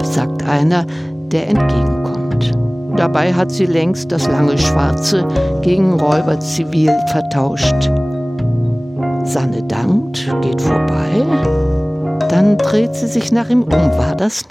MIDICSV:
0, 0, Header, 1, 4, 480
1, 0, Start_track
1, 0, Tempo, 759494
1, 980, Time_signature, 4, 2, 24, 8
1, 8969, End_track
2, 0, Start_track
2, 0, Title_t, "Kalimba"
2, 0, Program_c, 0, 108
2, 3388, Note_on_c, 0, 73, 79
2, 3867, Note_on_c, 0, 78, 104
2, 3878, Note_off_c, 0, 73, 0
2, 4345, Note_on_c, 0, 77, 82
2, 4357, Note_off_c, 0, 78, 0
2, 4822, Note_on_c, 0, 75, 94
2, 4837, Note_off_c, 0, 77, 0
2, 6475, Note_off_c, 0, 75, 0
2, 7234, Note_on_c, 0, 70, 80
2, 7714, Note_on_c, 0, 75, 96
2, 7721, Note_off_c, 0, 70, 0
2, 7954, Note_off_c, 0, 75, 0
2, 7959, Note_on_c, 0, 73, 98
2, 8673, Note_on_c, 0, 75, 99
2, 8691, Note_off_c, 0, 73, 0
2, 8969, Note_off_c, 0, 75, 0
2, 8969, End_track
3, 0, Start_track
3, 0, Title_t, "Tine electric piano"
3, 0, Program_c, 1, 4
3, 0, Control_c, 1, 64, 127
3, 0, Note_on_c, 1, 51, 72
3, 0, Note_on_c, 1, 61, 66
3, 0, Note_on_c, 1, 66, 64
3, 0, Note_on_c, 1, 72, 73
3, 0, Note_on_c, 1, 75, 109
3, 588, Note_off_c, 1, 51, 0
3, 595, Note_off_c, 1, 61, 0
3, 601, Note_off_c, 1, 66, 0
3, 608, Note_off_c, 1, 72, 0
3, 967, Note_on_c, 1, 49, 102
3, 980, Note_on_c, 1, 60, 99
3, 986, Control_c, 1, 64, 0
3, 990, Note_off_c, 1, 75, 0
3, 994, Note_on_c, 1, 65, 106
3, 1009, Note_on_c, 1, 75, 120
3, 1081, Control_c, 1, 64, 127
3, 1594, Note_off_c, 1, 49, 0
3, 1600, Note_off_c, 1, 60, 0
3, 1607, Note_off_c, 1, 65, 0
3, 1615, Note_off_c, 1, 75, 0
3, 1828, Note_on_c, 1, 49, 73
3, 1842, Note_on_c, 1, 60, 63
3, 1855, Note_on_c, 1, 65, 67
3, 1868, Note_on_c, 1, 75, 77
3, 2406, Note_off_c, 1, 49, 0
3, 2413, Note_off_c, 1, 60, 0
3, 2420, Note_off_c, 1, 65, 0
3, 2427, Note_off_c, 1, 75, 0
3, 2643, Note_on_c, 1, 49, 86
3, 2656, Note_on_c, 1, 60, 78
3, 2672, Note_on_c, 1, 65, 82
3, 2684, Note_on_c, 1, 75, 94
3, 2836, Note_off_c, 1, 49, 0
3, 2843, Note_off_c, 1, 60, 0
3, 2851, Note_off_c, 1, 65, 0
3, 2857, Note_off_c, 1, 75, 0
3, 2896, Note_on_c, 1, 51, 104
3, 2906, Control_c, 1, 64, 0
3, 2910, Note_on_c, 1, 61, 101
3, 2924, Note_on_c, 1, 66, 97
3, 2936, Note_on_c, 1, 75, 116
3, 3003, Control_c, 1, 64, 127
3, 3156, Note_off_c, 1, 51, 0
3, 3163, Note_off_c, 1, 61, 0
3, 3170, Note_off_c, 1, 66, 0
3, 3176, Note_off_c, 1, 75, 0
3, 3270, Note_on_c, 1, 51, 69
3, 3282, Note_on_c, 1, 61, 67
3, 3295, Note_on_c, 1, 66, 66
3, 3309, Note_on_c, 1, 70, 68
3, 3596, Note_off_c, 1, 51, 0
3, 3602, Note_off_c, 1, 61, 0
3, 3609, Note_off_c, 1, 66, 0
3, 3616, Note_off_c, 1, 70, 0
3, 3743, Note_on_c, 1, 51, 67
3, 3757, Note_on_c, 1, 61, 56
3, 3771, Note_on_c, 1, 66, 55
3, 3785, Note_on_c, 1, 75, 74
3, 4426, Note_off_c, 1, 51, 0
3, 4433, Note_off_c, 1, 61, 0
3, 4440, Note_off_c, 1, 66, 0
3, 4447, Note_off_c, 1, 75, 0
3, 4801, Note_on_c, 1, 49, 88
3, 4816, Note_on_c, 1, 60, 87
3, 4827, Control_c, 1, 64, 0
3, 4828, Note_on_c, 1, 65, 78
3, 4841, Note_on_c, 1, 75, 99
3, 4926, Control_c, 1, 64, 127
3, 5431, Note_off_c, 1, 49, 0
3, 5438, Note_off_c, 1, 60, 0
3, 5444, Note_off_c, 1, 65, 0
3, 5451, Note_off_c, 1, 75, 0
3, 5664, Note_on_c, 1, 49, 75
3, 5677, Note_on_c, 1, 60, 65
3, 5691, Note_on_c, 1, 65, 66
3, 5705, Note_on_c, 1, 77, 84
3, 6245, Note_off_c, 1, 49, 0
3, 6251, Note_off_c, 1, 60, 0
3, 6258, Note_off_c, 1, 65, 0
3, 6265, Note_off_c, 1, 77, 0
3, 6485, Note_on_c, 1, 49, 89
3, 6498, Note_on_c, 1, 60, 78
3, 6512, Note_on_c, 1, 65, 75
3, 6525, Note_on_c, 1, 70, 91
3, 6678, Note_off_c, 1, 49, 0
3, 6684, Note_off_c, 1, 60, 0
3, 6691, Note_off_c, 1, 65, 0
3, 6697, Note_off_c, 1, 70, 0
3, 6726, Note_on_c, 1, 51, 119
3, 6740, Note_on_c, 1, 61, 111
3, 6746, Control_c, 1, 64, 0
3, 6754, Note_on_c, 1, 66, 101
3, 6767, Note_on_c, 1, 75, 127
3, 6838, Control_c, 1, 64, 127
3, 6991, Note_off_c, 1, 51, 0
3, 6998, Note_off_c, 1, 61, 0
3, 7005, Note_off_c, 1, 66, 0
3, 7011, Note_off_c, 1, 75, 0
3, 7116, Note_on_c, 1, 51, 69
3, 7130, Note_on_c, 1, 61, 65
3, 7142, Note_on_c, 1, 66, 71
3, 7155, Note_on_c, 1, 75, 84
3, 7439, Note_off_c, 1, 51, 0
3, 7446, Note_off_c, 1, 61, 0
3, 7452, Note_off_c, 1, 66, 0
3, 7459, Note_off_c, 1, 75, 0
3, 7587, Note_on_c, 1, 51, 58
3, 7600, Note_on_c, 1, 61, 54
3, 7614, Note_on_c, 1, 66, 58
3, 7626, Note_on_c, 1, 77, 69
3, 8268, Note_off_c, 1, 51, 0
3, 8274, Note_off_c, 1, 61, 0
3, 8281, Note_off_c, 1, 66, 0
3, 8287, Note_off_c, 1, 77, 0
3, 8641, Note_on_c, 1, 51, 86
3, 8655, Note_on_c, 1, 61, 85
3, 8668, Control_c, 1, 64, 0
3, 8668, Note_on_c, 1, 65, 66
3, 8682, Note_on_c, 1, 77, 105
3, 8709, Note_on_c, 1, 66, 80
3, 8714, Note_off_c, 1, 65, 0
3, 8797, Control_c, 1, 64, 127
3, 8969, Note_off_c, 1, 51, 0
3, 8969, Note_off_c, 1, 61, 0
3, 8969, Note_off_c, 1, 66, 0
3, 8969, Note_off_c, 1, 77, 0
3, 8969, End_track
4, 0, Start_track
4, 0, Title_t, "Upright bass"
4, 0, Program_c, 2, 32
4, 982, Note_on_c, 2, 37, 88
4, 1186, Note_off_c, 2, 37, 0
4, 1461, Note_on_c, 2, 34, 93
4, 1665, Note_off_c, 2, 34, 0
4, 2901, Note_on_c, 2, 39, 93
4, 3105, Note_off_c, 2, 39, 0
4, 3381, Note_on_c, 2, 36, 86
4, 3585, Note_off_c, 2, 36, 0
4, 4816, Note_on_c, 2, 37, 93
4, 5022, Note_off_c, 2, 37, 0
4, 5300, Note_on_c, 2, 34, 94
4, 5504, Note_off_c, 2, 34, 0
4, 6739, Note_on_c, 2, 39, 90
4, 6944, Note_off_c, 2, 39, 0
4, 7221, Note_on_c, 2, 36, 91
4, 7425, Note_off_c, 2, 36, 0
4, 8661, Note_on_c, 2, 39, 101
4, 8865, Note_off_c, 2, 39, 0
4, 8969, End_track
0, 0, End_of_file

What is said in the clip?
sagt einer, der entgegenkommt. Dabei hat sie längst das lange Schwarze gegen Räuber zivil vertauscht. Sanne dankt, geht vorbei. Dann dreht sie sich nach ihm um. War das